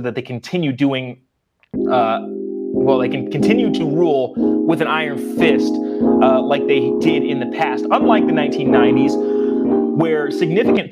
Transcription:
0, 0, Header, 1, 2, 480
1, 0, Start_track
1, 0, Tempo, 659341
1, 1283, Time_signature, 4, 2, 24, 8
1, 7841, End_track
2, 0, Start_track
2, 0, Title_t, "FM electric piano"
2, 0, Program_c, 0, 5
2, 1263, Note_on_c, 0, 56, 67
2, 1273, Note_on_c, 0, 60, 57
2, 1288, Note_on_c, 0, 63, 59
2, 1298, Note_on_c, 0, 65, 56
2, 1310, Note_on_c, 0, 67, 70
2, 1441, Control_c, 0, 64, 127
2, 1968, Note_off_c, 0, 56, 0
2, 1973, Note_off_c, 0, 60, 0
2, 1980, Note_off_c, 0, 63, 0
2, 1985, Note_off_c, 0, 65, 0
2, 1991, Note_off_c, 0, 67, 0
2, 1993, Note_on_c, 0, 56, 75
2, 1999, Note_on_c, 0, 60, 66
2, 2004, Note_on_c, 0, 63, 68
2, 2010, Note_on_c, 0, 65, 68
2, 2015, Note_on_c, 0, 67, 82
2, 2452, Note_off_c, 0, 56, 0
2, 2456, Note_off_c, 0, 60, 0
2, 2458, Note_off_c, 0, 63, 0
2, 2461, Note_off_c, 0, 65, 0
2, 2464, Note_off_c, 0, 67, 0
2, 2472, Note_on_c, 0, 56, 83
2, 2477, Note_on_c, 0, 60, 77
2, 2483, Note_on_c, 0, 63, 72
2, 2490, Note_on_c, 0, 65, 77
2, 2493, Note_on_c, 0, 67, 91
2, 2945, Note_off_c, 0, 56, 0
2, 2947, Note_off_c, 0, 60, 0
2, 2950, Note_off_c, 0, 63, 0
2, 2954, Note_off_c, 0, 65, 0
2, 2955, Note_off_c, 0, 67, 0
2, 2972, Control_c, 0, 64, 0
2, 3098, Control_c, 0, 64, 127
2, 3178, Note_on_c, 0, 58, 67
2, 3191, Note_on_c, 0, 60, 59
2, 3201, Note_on_c, 0, 63, 60
2, 3214, Note_on_c, 0, 65, 61
2, 3226, Note_on_c, 0, 68, 70
2, 3885, Note_off_c, 0, 58, 0
2, 3892, Note_off_c, 0, 60, 0
2, 3897, Note_off_c, 0, 63, 0
2, 3903, Note_off_c, 0, 65, 0
2, 3909, Note_off_c, 0, 68, 0
2, 3911, Note_on_c, 0, 58, 76
2, 3916, Note_on_c, 0, 60, 72
2, 3924, Note_on_c, 0, 63, 74
2, 3931, Note_on_c, 0, 65, 72
2, 3935, Note_on_c, 0, 68, 83
2, 4365, Note_off_c, 0, 58, 0
2, 4373, Note_on_c, 0, 58, 83
2, 4374, Note_off_c, 0, 60, 0
2, 4378, Note_off_c, 0, 63, 0
2, 4381, Note_off_c, 0, 65, 0
2, 4383, Note_off_c, 0, 68, 0
2, 4386, Note_on_c, 0, 60, 81
2, 4397, Note_on_c, 0, 63, 80
2, 4408, Note_on_c, 0, 65, 81
2, 4421, Note_on_c, 0, 68, 98
2, 5083, Note_off_c, 0, 58, 0
2, 5089, Note_off_c, 0, 60, 0
2, 5095, Note_off_c, 0, 63, 0
2, 5099, Note_on_c, 0, 58, 67
2, 5100, Note_off_c, 0, 65, 0
2, 5106, Note_off_c, 0, 68, 0
2, 5111, Note_on_c, 0, 60, 62
2, 5126, Note_on_c, 0, 63, 61
2, 5132, Control_c, 0, 64, 0
2, 5136, Note_on_c, 0, 65, 61
2, 5148, Note_on_c, 0, 68, 72
2, 5271, Control_c, 0, 64, 127
2, 5806, Note_off_c, 0, 58, 0
2, 5812, Note_off_c, 0, 60, 0
2, 5819, Note_off_c, 0, 63, 0
2, 5824, Note_off_c, 0, 65, 0
2, 5830, Note_off_c, 0, 68, 0
2, 5833, Note_on_c, 0, 58, 83
2, 5837, Note_on_c, 0, 60, 75
2, 5846, Note_on_c, 0, 63, 79
2, 5851, Note_on_c, 0, 65, 75
2, 5857, Note_on_c, 0, 67, 89
2, 6293, Note_off_c, 0, 58, 0
2, 6295, Note_off_c, 0, 60, 0
2, 6299, Note_off_c, 0, 63, 0
2, 6301, Note_off_c, 0, 65, 0
2, 6303, Note_on_c, 0, 58, 87
2, 6304, Note_off_c, 0, 67, 0
2, 6313, Note_on_c, 0, 60, 82
2, 6327, Note_on_c, 0, 63, 81
2, 6338, Note_on_c, 0, 65, 77
2, 6350, Note_on_c, 0, 68, 100
2, 7008, Note_off_c, 0, 58, 0
2, 7013, Note_off_c, 0, 60, 0
2, 7020, Note_off_c, 0, 63, 0
2, 7023, Note_on_c, 0, 58, 68
2, 7025, Note_off_c, 0, 65, 0
2, 7031, Note_off_c, 0, 68, 0
2, 7035, Note_on_c, 0, 62, 62
2, 7046, Note_on_c, 0, 63, 60
2, 7051, Control_c, 0, 64, 0
2, 7057, Note_on_c, 0, 65, 66
2, 7071, Note_on_c, 0, 67, 80
2, 7173, Control_c, 0, 64, 127
2, 7728, Note_off_c, 0, 58, 0
2, 7733, Note_off_c, 0, 62, 0
2, 7739, Note_off_c, 0, 63, 0
2, 7745, Note_off_c, 0, 65, 0
2, 7752, Note_off_c, 0, 67, 0
2, 7752, Note_on_c, 0, 58, 84
2, 7757, Note_on_c, 0, 62, 79
2, 7764, Note_on_c, 0, 63, 77
2, 7769, Note_on_c, 0, 65, 76
2, 7775, Note_on_c, 0, 67, 91
2, 7841, Note_off_c, 0, 58, 0
2, 7841, Note_off_c, 0, 62, 0
2, 7841, Note_off_c, 0, 63, 0
2, 7841, Note_off_c, 0, 65, 0
2, 7841, Note_off_c, 0, 67, 0
2, 7841, End_track
0, 0, End_of_file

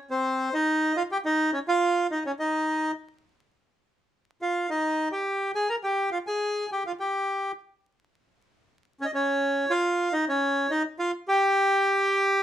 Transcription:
0, 0, Header, 1, 2, 480
1, 0, Start_track
1, 0, Tempo, 572519
1, 73, Time_signature, 4, 2, 24, 8
1, 10419, End_track
2, 0, Start_track
2, 0, Title_t, "Bandoneon"
2, 0, Program_c, 0, 23
2, 87, Note_on_c, 0, 60, 63
2, 90, Note_on_c, 0, 72, 84
2, 414, Note_off_c, 0, 60, 0
2, 450, Note_on_c, 0, 63, 60
2, 450, Note_on_c, 0, 75, 84
2, 451, Note_off_c, 0, 72, 0
2, 776, Note_off_c, 0, 63, 0
2, 809, Note_on_c, 0, 65, 65
2, 811, Note_off_c, 0, 75, 0
2, 811, Note_on_c, 0, 77, 82
2, 859, Note_off_c, 0, 65, 0
2, 861, Note_off_c, 0, 77, 0
2, 935, Note_on_c, 0, 67, 66
2, 940, Note_on_c, 0, 79, 83
2, 983, Note_off_c, 0, 67, 0
2, 987, Note_off_c, 0, 79, 0
2, 1050, Note_on_c, 0, 63, 63
2, 1054, Note_on_c, 0, 75, 84
2, 1264, Note_off_c, 0, 63, 0
2, 1266, Note_off_c, 0, 75, 0
2, 1282, Note_on_c, 0, 61, 60
2, 1286, Note_on_c, 0, 73, 71
2, 1333, Note_off_c, 0, 61, 0
2, 1336, Note_off_c, 0, 73, 0
2, 1407, Note_on_c, 0, 65, 66
2, 1410, Note_on_c, 0, 77, 87
2, 1734, Note_off_c, 0, 65, 0
2, 1735, Note_off_c, 0, 77, 0
2, 1770, Note_on_c, 0, 63, 59
2, 1771, Note_on_c, 0, 75, 76
2, 1872, Note_off_c, 0, 63, 0
2, 1872, Note_off_c, 0, 75, 0
2, 1894, Note_on_c, 0, 61, 51
2, 1896, Note_on_c, 0, 73, 71
2, 1942, Note_off_c, 0, 61, 0
2, 1944, Note_off_c, 0, 73, 0
2, 2006, Note_on_c, 0, 63, 60
2, 2007, Note_on_c, 0, 75, 76
2, 2444, Note_off_c, 0, 63, 0
2, 2444, Note_off_c, 0, 75, 0
2, 3703, Note_on_c, 0, 65, 51
2, 3705, Note_on_c, 0, 77, 67
2, 3913, Note_off_c, 0, 65, 0
2, 3937, Note_off_c, 0, 77, 0
2, 3940, Note_on_c, 0, 63, 58
2, 3941, Note_on_c, 0, 75, 73
2, 4264, Note_off_c, 0, 63, 0
2, 4265, Note_off_c, 0, 75, 0
2, 4291, Note_on_c, 0, 67, 59
2, 4294, Note_on_c, 0, 79, 75
2, 4621, Note_off_c, 0, 67, 0
2, 4623, Note_off_c, 0, 79, 0
2, 4654, Note_on_c, 0, 68, 63
2, 4654, Note_on_c, 0, 80, 81
2, 4759, Note_off_c, 0, 68, 0
2, 4771, Note_off_c, 0, 80, 0
2, 4772, Note_on_c, 0, 82, 78
2, 4778, Note_on_c, 0, 70, 64
2, 4824, Note_off_c, 0, 82, 0
2, 4828, Note_off_c, 0, 70, 0
2, 4890, Note_on_c, 0, 79, 80
2, 4895, Note_on_c, 0, 67, 65
2, 5110, Note_off_c, 0, 79, 0
2, 5113, Note_off_c, 0, 67, 0
2, 5128, Note_on_c, 0, 77, 72
2, 5135, Note_on_c, 0, 65, 53
2, 5180, Note_off_c, 0, 77, 0
2, 5186, Note_off_c, 0, 65, 0
2, 5255, Note_on_c, 0, 80, 82
2, 5263, Note_on_c, 0, 68, 63
2, 5587, Note_off_c, 0, 68, 0
2, 5618, Note_off_c, 0, 80, 0
2, 5636, Note_on_c, 0, 79, 74
2, 5637, Note_on_c, 0, 67, 58
2, 5731, Note_off_c, 0, 79, 0
2, 5732, Note_off_c, 0, 67, 0
2, 5755, Note_on_c, 0, 77, 68
2, 5762, Note_on_c, 0, 65, 53
2, 5801, Note_off_c, 0, 77, 0
2, 5807, Note_off_c, 0, 65, 0
2, 5866, Note_on_c, 0, 79, 72
2, 5870, Note_on_c, 0, 67, 61
2, 6301, Note_off_c, 0, 79, 0
2, 6303, Note_off_c, 0, 67, 0
2, 7548, Note_on_c, 0, 61, 54
2, 7557, Note_on_c, 0, 73, 71
2, 7587, Note_on_c, 0, 75, 61
2, 7588, Note_off_c, 0, 61, 0
2, 7597, Note_off_c, 0, 73, 0
2, 7639, Note_off_c, 0, 75, 0
2, 7659, Note_on_c, 0, 61, 59
2, 7670, Note_on_c, 0, 73, 76
2, 8094, Note_off_c, 0, 61, 0
2, 8131, Note_on_c, 0, 65, 61
2, 8135, Note_on_c, 0, 77, 81
2, 8146, Note_off_c, 0, 73, 0
2, 8457, Note_off_c, 0, 65, 0
2, 8491, Note_on_c, 0, 63, 65
2, 8493, Note_on_c, 0, 75, 80
2, 8494, Note_off_c, 0, 77, 0
2, 8594, Note_off_c, 0, 63, 0
2, 8595, Note_off_c, 0, 75, 0
2, 8624, Note_on_c, 0, 73, 77
2, 8625, Note_on_c, 0, 61, 62
2, 8944, Note_off_c, 0, 61, 0
2, 8975, Note_on_c, 0, 63, 58
2, 8976, Note_on_c, 0, 75, 79
2, 8977, Note_off_c, 0, 73, 0
2, 9078, Note_off_c, 0, 63, 0
2, 9078, Note_off_c, 0, 75, 0
2, 9215, Note_on_c, 0, 65, 69
2, 9216, Note_on_c, 0, 77, 82
2, 9317, Note_off_c, 0, 65, 0
2, 9318, Note_off_c, 0, 77, 0
2, 9458, Note_on_c, 0, 67, 77
2, 9461, Note_on_c, 0, 79, 103
2, 10419, Note_off_c, 0, 67, 0
2, 10419, Note_off_c, 0, 79, 0
2, 10419, End_track
0, 0, End_of_file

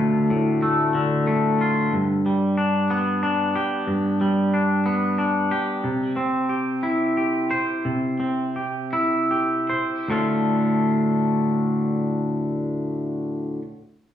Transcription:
0, 0, Header, 1, 2, 480
1, 0, Start_track
1, 0, Tempo, 650759
1, 1421, Time_signature, 6, 3, 24, 8
1, 4302, Tempo, 670391
1, 5742, Tempo, 729927
1, 6702, Tempo, 811908
1, 9566, End_track
2, 0, Start_track
2, 0, Title_t, "Clean electric guitar"
2, 0, Program_c, 0, 27
2, 0, Note_on_c, 0, 38, 41
2, 0, Note_on_c, 0, 50, 41
2, 0, Note_on_c, 0, 57, 40
2, 0, Note_on_c, 0, 65, 39
2, 224, Note_on_c, 0, 45, 40
2, 456, Note_off_c, 0, 57, 0
2, 459, Note_on_c, 0, 57, 39
2, 695, Note_off_c, 0, 50, 0
2, 698, Note_on_c, 0, 50, 40
2, 935, Note_off_c, 0, 57, 0
2, 938, Note_on_c, 0, 57, 38
2, 944, Note_off_c, 0, 65, 0
2, 1188, Note_on_c, 0, 65, 40
2, 1422, Note_off_c, 0, 38, 0
2, 1422, Note_off_c, 0, 45, 0
2, 1424, Note_off_c, 0, 65, 0
2, 1425, Note_on_c, 0, 43, 39
2, 1447, Note_off_c, 0, 57, 0
2, 1663, Note_off_c, 0, 50, 0
2, 1666, Note_on_c, 0, 55, 36
2, 1900, Note_on_c, 0, 62, 37
2, 2142, Note_on_c, 0, 59, 41
2, 2372, Note_off_c, 0, 62, 0
2, 2381, Note_on_c, 0, 62, 38
2, 2623, Note_off_c, 0, 43, 0
2, 2623, Note_on_c, 0, 67, 39
2, 2857, Note_on_c, 0, 43, 38
2, 3103, Note_off_c, 0, 55, 0
2, 3106, Note_on_c, 0, 55, 39
2, 3337, Note_off_c, 0, 62, 0
2, 3342, Note_off_c, 0, 59, 0
2, 3346, Note_on_c, 0, 62, 38
2, 3583, Note_on_c, 0, 59, 41
2, 3814, Note_off_c, 0, 62, 0
2, 3823, Note_on_c, 0, 62, 37
2, 4060, Note_off_c, 0, 43, 0
2, 4064, Note_off_c, 0, 67, 0
2, 4067, Note_on_c, 0, 67, 39
2, 4303, Note_off_c, 0, 59, 0
2, 4303, Note_off_c, 0, 62, 0
2, 4308, Note_on_c, 0, 48, 39
2, 4537, Note_off_c, 0, 55, 0
2, 4540, Note_on_c, 0, 60, 41
2, 4776, Note_off_c, 0, 67, 0
2, 4776, Note_on_c, 0, 67, 34
2, 5016, Note_on_c, 0, 64, 37
2, 5253, Note_off_c, 0, 67, 0
2, 5261, Note_on_c, 0, 67, 34
2, 5498, Note_off_c, 0, 48, 0
2, 5500, Note_on_c, 0, 72, 39
2, 5745, Note_off_c, 0, 60, 0
2, 5747, Note_on_c, 0, 48, 36
2, 5974, Note_on_c, 0, 60, 33
2, 6205, Note_off_c, 0, 67, 0
2, 6213, Note_on_c, 0, 67, 34
2, 6215, Note_off_c, 0, 64, 0
2, 6456, Note_on_c, 0, 64, 37
2, 6698, Note_off_c, 0, 67, 0
2, 6705, Note_on_c, 0, 67, 33
2, 6706, Note_off_c, 0, 72, 0
2, 6933, Note_on_c, 0, 72, 34
2, 6936, Note_off_c, 0, 48, 0
2, 7164, Note_on_c, 0, 38, 45
2, 7171, Note_off_c, 0, 60, 0
2, 7171, Note_off_c, 0, 72, 0
2, 7171, Note_on_c, 0, 45, 44
2, 7172, Note_off_c, 0, 64, 0
2, 7173, Note_off_c, 0, 67, 0
2, 7175, Note_on_c, 0, 50, 47
2, 7182, Note_on_c, 0, 57, 49
2, 7186, Note_on_c, 0, 65, 46
2, 9233, Note_off_c, 0, 38, 0
2, 9240, Note_off_c, 0, 45, 0
2, 9244, Note_off_c, 0, 50, 0
2, 9251, Note_off_c, 0, 57, 0
2, 9256, Note_off_c, 0, 65, 0
2, 9566, End_track
0, 0, End_of_file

